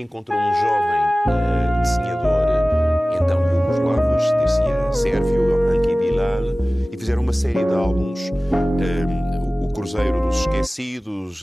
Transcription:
0.31 soft synth lead G#5
1.25 analog synth bass A#1, fm electric piano A#2 A#3 C#4 G#4 C5, soft synth lead F5
2.23 analog synth bass G#1, soft synth lead D#5
2.72 analog synth bass D#2
3.20 analog synth bass F2, soft synth lead C#5
3.67 fm electric piano A#2 A#3 C4 G#4 C5
3.75 fm electric piano C#4
3.96 analog synth bass C#2, soft synth lead D#5
4.45 analog synth bass A#1
4.65 analog synth bass F1, soft synth lead C#5
4.94 soft synth lead A#4
5.12 analog synth bass F#1, fm electric piano F#3 C#4 F4 G#4 A#4
6.10 analog synth bass F1
6.59 analog synth bass C2
7.07 analog synth bass C#2
7.55 fm electric piano F#3 C#4 F4 G#4 C#5
7.84 analog synth bass A#1
8.32 analog synth bass F#1
8.51 analog synth bass F1, fm electric piano F3 C4 D#4 G#4 F5
9.97 analog synth bass A#1, soft synth lead C5
10.46 analog synth bass G#1

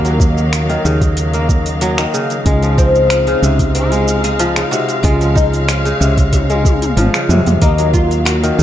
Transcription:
Already playing: fretless electric bass D#2, kora C#3 A#3, string section D#3 F#3 A#3 F5, oud F#4, synth texture D#5
0.05 kora F#3, open hi-hat, cabasa
0.20 kick, cabasa
0.38 cabasa
0.53 finger snap, open hi-hat, cabasa
0.69 kora D#3, open hi-hat
0.85 fretless electric bass D#2, kora C#3, cabasa
1.01 kick, open hi-hat, cabasa
1.17 open hi-hat, cabasa
1.33 kora A#3, open hi-hat, cabasa
1.49 kick, cabasa
1.66 open hi-hat, cabasa
1.81 kora F#3, open hi-hat, cabasa
1.98 kora D#3, finger snap, open hi-hat, cabasa
2.14 kora C#3, cabasa
2.30 open hi-hat, cabasa
2.46 fretless electric bass C#2, string section G#3 D#4 F5, kora G#3, kick, open hi-hat, cabasa
2.63 kora F3, open hi-hat, cabasa
2.78 oud C4, kick, cabasa
2.95 cabasa
3.10 finger snap, open hi-hat, cabasa
3.27 kora C#3, open hi-hat
3.42 fretless electric bass C#2, kora C3, cabasa
3.59 kick, open hi-hat, cabasa
3.75 oud F4, open hi-hat, cabasa
3.92 kora G#3, open hi-hat, cabasa
4.08 cabasa
4.24 oud G#4, open hi-hat, cabasa
4.39 kora F3, open hi-hat, cabasa
4.56 kora C#3, finger snap, open hi-hat, cabasa
4.71 kora C3, oud F#4, cabasa
4.89 open hi-hat, cabasa
5.03 fretless electric bass C#2, kora G#3, oud F4, string section C#5, kick, open hi-hat, cabasa
5.21 kora F3, open hi-hat, cabasa
5.35 oud D#4, kick, cabasa
5.53 open hi-hat, cabasa
5.68 oud C#4, finger snap, open hi-hat, cabasa
5.85 kora C#3, open hi-hat, cabasa
6.00 fretless electric bass C#2, kora C3, cabasa
6.17 kick, open hi-hat, cabasa
6.33 kick, open hi-hat, high tom, cabasa
6.50 kora G#3, open hi-hat, high tom, cabasa
6.65 kick, high tom, cabasa
6.82 open hi-hat, mid tom, cabasa
6.97 fretless electric bass G#1, kora F3, open hi-hat, mid tom, cabasa
7.14 kora C#3, finger snap, open hi-hat, cabasa
7.29 fretless electric bass F2, kora C3, mid tom, cabasa
7.46 fretless electric bass F2, mid tom, open hi-hat, cabasa
7.62 fretless electric bass D#2, string section D#3 F#3 A#3 F5, kora A#3, oud D#4, kick, open hi-hat, cabasa
7.78 kora F#3, open hi-hat, cabasa
7.93 oud F4, kick, cabasa
8.11 open hi-hat, cabasa
8.25 oud F#4, finger snap, open hi-hat, cabasa
8.43 kora D#3, open hi-hat, cabasa
8.59 fretless electric bass D#2, kora C#3, cabasa

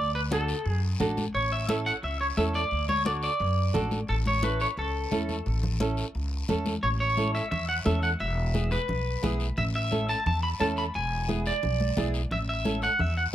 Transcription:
Already playing: upright bass D2, clean electric guitar D5
0.15 clean electric guitar B4
0.31 nylon-string guitar D4 F#4 A4, clean electric guitar A4, high conga, short guiro
0.48 short guiro
0.66 upright bass F#2, clean electric guitar G#4, high conga, long guiro
1.00 upright bass A1, nylon-string guitar D4 F#4 A4, high conga, low conga, short guiro
1.17 high conga, short guiro
1.34 upright bass A1, clean electric guitar C#5, high conga, long guiro
1.52 clean electric guitar E5
1.68 nylon-string guitar C#4 E4 A4, clean electric guitar E5, high conga, short guiro
1.86 clean electric guitar F#5, short guiro
2.03 upright bass C#2, clean electric guitar E5, high conga, long guiro
2.21 clean electric guitar C#5
2.37 upright bass E2, nylon-string guitar C#4 E4 A4, clean electric guitar E5, high conga, short guiro
2.54 clean electric guitar D5, short guiro
2.71 upright bass D2, high conga, long guiro
2.89 clean electric guitar C#5, high conga
3.05 nylon-string guitar D4 F#4 A4, clean electric guitar D5, high conga, short guiro
3.23 clean electric guitar D5, short guiro
3.40 upright bass F#2, high conga, long guiro
3.73 upright bass A1, nylon-string guitar D4 F#4 A4, high conga, low conga, short guiro
3.91 high conga, short guiro
4.08 upright bass A1, clean electric guitar A4, high conga, long guiro
4.26 clean electric guitar C#5, high conga
4.42 nylon-string guitar C#4 E4 A4, clean electric guitar B4, high conga, short guiro
4.60 clean electric guitar C#5, short guiro
4.77 upright bass C#2, clean electric guitar A4, high conga, long guiro
5.11 upright bass E2, nylon-string guitar C#4 E4 A4, high conga, short guiro
5.29 high conga, short guiro
5.46 upright bass A1, high conga, long guiro
5.63 low conga
5.80 nylon-string guitar C#4 E4 A4, high conga, short guiro
5.97 short guiro
6.15 upright bass C#2, high conga, long guiro
6.48 upright bass E2, nylon-string guitar C#4 E4 A4, high conga, low conga, short guiro
6.66 high conga, short guiro
6.83 upright bass A1, clean electric guitar C#5, long guiro
7.00 clean electric guitar C#5
7.17 nylon-string guitar C#4 E4 A4, high conga, short guiro
7.35 clean electric guitar E5, short guiro
7.51 upright bass E2, clean electric guitar E5, low conga, long guiro
7.69 clean electric guitar F#5
7.85 upright bass E2, nylon-string guitar C#4 E4 A4, clean electric guitar E5, high conga, low conga, short guiro
8.03 clean electric guitar F#5, short guiro
8.20 upright bass E1, clean electric guitar E5, long guiro
8.54 nylon-string guitar B3 E4 G#4, high conga, short guiro
8.71 clean electric guitar B4, short guiro
8.88 upright bass B1, low conga, long guiro
9.22 upright bass B1, nylon-string guitar B3 E4 G#4, high conga, low conga, short guiro
9.40 short guiro
9.57 upright bass A1, clean electric guitar E5, low conga, long guiro
9.75 clean electric guitar E5
9.91 nylon-string guitar C#4 E4 A4, high conga, short guiro
10.09 clean electric guitar A5, short guiro
10.26 upright bass E2, clean electric guitar A5, low conga, long guiro
10.43 clean electric guitar B5
10.60 upright bass E2, nylon-string guitar C#4 E4 A4, clean electric guitar A5, high conga, short guiro
10.77 clean electric guitar B5, short guiro
10.94 upright bass E1, clean electric guitar G#5, long guiro
11.28 nylon-string guitar B3 E4 G#4, high conga, short guiro
11.46 clean electric guitar D5, short guiro
11.63 upright bass B1, low conga, long guiro
11.80 high conga
11.97 upright bass B1, nylon-string guitar B3 E4 G#4, high conga, low conga, short guiro
12.14 short guiro
12.31 upright bass A1, clean electric guitar E5, low conga, long guiro
12.49 clean electric guitar E5
12.65 nylon-string guitar C#4 E4 A4, high conga, short guiro
12.82 clean electric guitar F#5, short guiro
12.99 upright bass E2, clean electric guitar E5, low conga, long guiro
13.17 clean electric guitar F#5

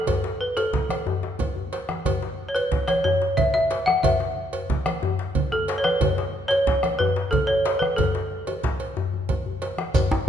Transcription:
Already playing: balafon A4
0.07 bombo low, cowbell, djembe tone, low conga, djembe bass
0.23 djembe slap, high conga
0.41 balafon B4
0.57 balafon A4, cowbell, djembe slap, djembe tone
0.73 bombo low, djembe slap, low conga
0.89 bombo rim, cowbell, djembe slap, high conga
1.07 djembe tone, djembe bass
1.23 bombo rim, djembe slap, high conga
1.39 bombo rim, bombo low, cowbell, high conga, low conga, djembe bass
1.56 djembe bass
1.72 bombo rim, cowbell, djembe slap, high conga
1.89 bombo rim, djembe slap, high conga
2.05 bombo rim, bombo low, cowbell, djembe tone, low conga, djembe bass
2.22 djembe slap
2.39 high conga
2.49 balafon C#5
2.55 balafon B4, cowbell, djembe tone
2.72 bombo low, djembe slap, high conga, low conga
2.88 balafon C#5, bombo rim, cowbell, djembe slap, high conga
3.04 balafon C#5, djembe tone, djembe bass
3.22 djembe slap
3.37 balafon E5, bombo low, cowbell, low conga
3.54 balafon E5, bombo rim, djembe tone
3.71 cowbell, djembe slap
3.86 balafon F#5, bombo rim, high conga
4.03 balafon E5, bombo rim, bombo low, cowbell, djembe tone, low conga, djembe bass
4.20 djembe slap
4.37 high conga
4.53 cowbell, djembe tone
4.70 bombo low, djembe slap, high conga, low conga
4.86 bombo rim, cowbell, djembe slap, high conga
5.03 djembe tone, djembe bass
5.19 djembe slap
5.35 bombo low, cowbell, low conga
5.52 balafon A4, bombo rim, djembe tone
5.68 cowbell, djembe slap
5.78 balafon C#5
5.84 balafon B4, bombo rim, high conga
6.01 bombo rim, bombo low, cowbell, djembe tone, low conga, djembe bass
6.18 djembe slap
6.34 high conga
6.48 balafon C#5, cowbell, djembe tone
6.67 bombo low, djembe slap, high conga, low conga
6.83 bombo rim, cowbell, djembe slap, high conga
6.99 balafon B4, djembe tone, djembe bass
7.16 djembe slap
7.31 balafon A4, bombo low, cowbell, low conga
7.47 balafon C#5, bombo rim, djembe tone
7.65 cowbell, djembe slap
7.79 balafon B4, bombo rim, high conga
7.96 balafon A4, bombo low, cowbell, djembe tone, low conga, djembe bass
8.15 djembe slap, high conga
8.31 djembe slap, high conga
8.47 cowbell, djembe slap, high conga, djembe tone
8.64 bombo low, djembe slap, low conga
8.80 cowbell
8.96 djembe slap, high conga, djembe tone, djembe bass
9.13 high conga, djembe bass
9.29 bombo low, cowbell, low conga, djembe bass
9.46 djembe bass
9.62 cowbell, djembe slap, high conga
9.78 bombo rim, djembe slap, high conga
9.94 bombo rim, bombo low, cowbell, djembe tone, low conga, djembe bass, shekere
10.11 djembe slap, djembe tone

